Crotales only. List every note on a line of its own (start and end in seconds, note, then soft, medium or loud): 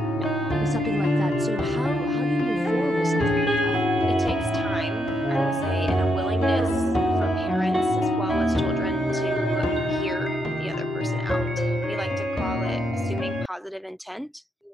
0.80 1.81 C7 soft
0.84 1.83 E7 soft
3.37 4.38 D#7 medium
3.43 4.41 F#7 soft
3.43 4.42 G#7 soft
9.72 10.73 F7 soft
9.77 10.76 A#7 soft
10.26 11.29 C7 medium
11.47 12.48 C#7 medium
11.93 12.93 C7 medium
11.98 12.96 D#7 soft
12.02 12.98 F7 soft